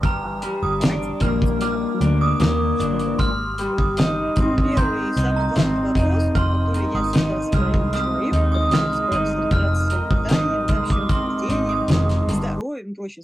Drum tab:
HH |x-x-x-x-x-x-x-xx|x-x-x-x-x-x-x-x-|x-x-x-x-x-x-xxx-|x-x-x-x-x-x-xxx-|
SD |----o-------o---|----o-------o---|----o-------o---|----o-------oo--|
BD |o-----oo--------|o--o--ooo-----o-|o-----oo--------|o--o--ooo-------|